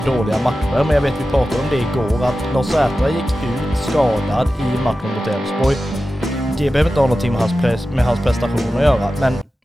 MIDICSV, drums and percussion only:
0, 0, Header, 1, 2, 480
1, 0, Start_track
1, 0, Key_signature, 1, "major"
1, 0, Tempo, 589391
1, 737, Time_signature, 4, 2, 24, 8
1, 7668, End_track
2, 0, Start_track
2, 0, Title_t, "Drums"
2, 17, Note_on_c, 9, 82, 77
2, 98, Note_off_c, 9, 82, 0
2, 147, Note_on_c, 9, 82, 29
2, 228, Note_off_c, 9, 82, 0
2, 262, Note_on_c, 9, 46, 58
2, 263, Note_on_c, 9, 38, 102
2, 265, Note_on_c, 9, 82, 80
2, 343, Note_off_c, 9, 46, 0
2, 344, Note_off_c, 9, 38, 0
2, 347, Note_off_c, 9, 82, 0
2, 382, Note_on_c, 9, 82, 29
2, 463, Note_off_c, 9, 82, 0
2, 505, Note_on_c, 9, 36, 72
2, 509, Note_on_c, 9, 82, 74
2, 586, Note_off_c, 9, 36, 0
2, 591, Note_off_c, 9, 82, 0
2, 742, Note_on_c, 9, 82, 80
2, 746, Note_on_c, 9, 36, 117
2, 751, Note_on_c, 9, 46, 55
2, 824, Note_off_c, 9, 82, 0
2, 828, Note_off_c, 9, 36, 0
2, 832, Note_off_c, 9, 46, 0
2, 975, Note_on_c, 9, 82, 77
2, 1056, Note_off_c, 9, 82, 0
2, 1097, Note_on_c, 9, 82, 29
2, 1108, Note_on_c, 9, 36, 86
2, 1178, Note_off_c, 9, 82, 0
2, 1190, Note_off_c, 9, 36, 0
2, 1222, Note_on_c, 9, 82, 92
2, 1234, Note_on_c, 9, 46, 66
2, 1235, Note_on_c, 9, 38, 119
2, 1303, Note_off_c, 9, 82, 0
2, 1315, Note_off_c, 9, 46, 0
2, 1316, Note_off_c, 9, 38, 0
2, 1335, Note_on_c, 9, 82, 26
2, 1417, Note_off_c, 9, 82, 0
2, 1460, Note_on_c, 9, 82, 71
2, 1541, Note_off_c, 9, 82, 0
2, 1699, Note_on_c, 9, 82, 91
2, 1712, Note_on_c, 9, 36, 127
2, 1716, Note_on_c, 9, 46, 65
2, 1780, Note_off_c, 9, 82, 0
2, 1793, Note_off_c, 9, 36, 0
2, 1798, Note_off_c, 9, 46, 0
2, 1843, Note_on_c, 9, 38, 33
2, 1925, Note_off_c, 9, 38, 0
2, 1943, Note_on_c, 9, 82, 77
2, 2025, Note_off_c, 9, 82, 0
2, 2069, Note_on_c, 9, 82, 26
2, 2151, Note_off_c, 9, 82, 0
2, 2176, Note_on_c, 9, 82, 76
2, 2198, Note_on_c, 9, 46, 53
2, 2199, Note_on_c, 9, 38, 102
2, 2258, Note_off_c, 9, 82, 0
2, 2280, Note_off_c, 9, 46, 0
2, 2281, Note_off_c, 9, 38, 0
2, 2310, Note_on_c, 9, 82, 28
2, 2392, Note_off_c, 9, 82, 0
2, 2433, Note_on_c, 9, 36, 74
2, 2514, Note_off_c, 9, 36, 0
2, 2669, Note_on_c, 9, 82, 86
2, 2674, Note_on_c, 9, 36, 99
2, 2680, Note_on_c, 9, 46, 56
2, 2750, Note_off_c, 9, 82, 0
2, 2756, Note_off_c, 9, 36, 0
2, 2761, Note_off_c, 9, 46, 0
2, 2789, Note_on_c, 9, 82, 27
2, 2871, Note_off_c, 9, 82, 0
2, 2905, Note_on_c, 9, 82, 81
2, 2986, Note_off_c, 9, 82, 0
2, 3033, Note_on_c, 9, 82, 29
2, 3034, Note_on_c, 9, 36, 78
2, 3114, Note_off_c, 9, 82, 0
2, 3115, Note_off_c, 9, 36, 0
2, 3150, Note_on_c, 9, 82, 92
2, 3158, Note_on_c, 9, 46, 63
2, 3159, Note_on_c, 9, 38, 119
2, 3231, Note_off_c, 9, 82, 0
2, 3239, Note_off_c, 9, 46, 0
2, 3240, Note_off_c, 9, 38, 0
2, 3274, Note_on_c, 9, 82, 27
2, 3355, Note_off_c, 9, 82, 0
2, 3391, Note_on_c, 9, 82, 82
2, 3472, Note_off_c, 9, 82, 0
2, 3513, Note_on_c, 9, 82, 28
2, 3594, Note_off_c, 9, 82, 0
2, 3632, Note_on_c, 9, 46, 58
2, 3632, Note_on_c, 9, 82, 90
2, 3633, Note_on_c, 9, 36, 120
2, 3713, Note_off_c, 9, 46, 0
2, 3714, Note_off_c, 9, 82, 0
2, 3715, Note_off_c, 9, 36, 0
2, 3753, Note_on_c, 9, 82, 28
2, 3835, Note_off_c, 9, 82, 0
2, 3872, Note_on_c, 9, 82, 73
2, 3953, Note_off_c, 9, 82, 0
2, 3996, Note_on_c, 9, 82, 28
2, 4078, Note_off_c, 9, 82, 0
2, 4590, Note_on_c, 9, 49, 127
2, 4592, Note_on_c, 9, 36, 98
2, 4594, Note_on_c, 9, 82, 91
2, 4671, Note_off_c, 9, 49, 0
2, 4673, Note_off_c, 9, 36, 0
2, 4676, Note_off_c, 9, 82, 0
2, 4836, Note_on_c, 9, 38, 35
2, 4841, Note_on_c, 9, 82, 87
2, 4917, Note_off_c, 9, 38, 0
2, 4922, Note_off_c, 9, 82, 0
2, 4957, Note_on_c, 9, 82, 31
2, 5038, Note_off_c, 9, 82, 0
2, 5072, Note_on_c, 9, 38, 114
2, 5072, Note_on_c, 9, 46, 79
2, 5074, Note_on_c, 9, 82, 88
2, 5153, Note_off_c, 9, 46, 0
2, 5154, Note_off_c, 9, 38, 0
2, 5155, Note_off_c, 9, 82, 0
2, 5196, Note_on_c, 9, 82, 29
2, 5278, Note_off_c, 9, 82, 0
2, 5314, Note_on_c, 9, 82, 80
2, 5396, Note_off_c, 9, 82, 0
2, 5439, Note_on_c, 9, 82, 29
2, 5521, Note_off_c, 9, 82, 0
2, 5552, Note_on_c, 9, 36, 120
2, 5552, Note_on_c, 9, 82, 91
2, 5555, Note_on_c, 9, 46, 73
2, 5633, Note_off_c, 9, 82, 0
2, 5634, Note_off_c, 9, 36, 0
2, 5636, Note_off_c, 9, 46, 0
2, 5786, Note_on_c, 9, 82, 72
2, 5868, Note_off_c, 9, 82, 0
2, 6026, Note_on_c, 9, 82, 94
2, 6029, Note_on_c, 9, 46, 61
2, 6030, Note_on_c, 9, 38, 120
2, 6107, Note_off_c, 9, 82, 0
2, 6110, Note_off_c, 9, 46, 0
2, 6111, Note_off_c, 9, 38, 0
2, 6268, Note_on_c, 9, 82, 83
2, 6350, Note_off_c, 9, 82, 0
2, 6508, Note_on_c, 9, 36, 111
2, 6508, Note_on_c, 9, 82, 97
2, 6511, Note_on_c, 9, 46, 64
2, 6589, Note_off_c, 9, 36, 0
2, 6590, Note_off_c, 9, 82, 0
2, 6592, Note_off_c, 9, 46, 0
2, 6746, Note_on_c, 9, 36, 114
2, 6750, Note_on_c, 9, 38, 35
2, 6750, Note_on_c, 9, 82, 82
2, 6827, Note_off_c, 9, 36, 0
2, 6831, Note_off_c, 9, 82, 0
2, 6832, Note_off_c, 9, 38, 0
2, 6864, Note_on_c, 9, 82, 29
2, 6946, Note_off_c, 9, 82, 0
2, 6978, Note_on_c, 9, 82, 101
2, 6985, Note_on_c, 9, 38, 123
2, 6985, Note_on_c, 9, 46, 66
2, 7059, Note_off_c, 9, 82, 0
2, 7066, Note_off_c, 9, 46, 0
2, 7067, Note_off_c, 9, 38, 0
2, 7101, Note_on_c, 9, 82, 27
2, 7183, Note_off_c, 9, 82, 0
2, 7217, Note_on_c, 9, 82, 78
2, 7222, Note_on_c, 9, 36, 106
2, 7298, Note_off_c, 9, 82, 0
2, 7304, Note_off_c, 9, 36, 0
2, 7345, Note_on_c, 9, 82, 28
2, 7426, Note_off_c, 9, 82, 0
2, 7456, Note_on_c, 9, 82, 95
2, 7461, Note_on_c, 9, 46, 73
2, 7538, Note_off_c, 9, 82, 0
2, 7542, Note_off_c, 9, 46, 0
2, 7668, End_track
0, 0, End_of_file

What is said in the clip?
dåliga matcher, men jag vet att vi pratade om det igår, att Lars Sätra gick ut skadad i matchen mot Elfsborg. Det behöver inte ha någonting med hans, pres, med hans prestation att göra, men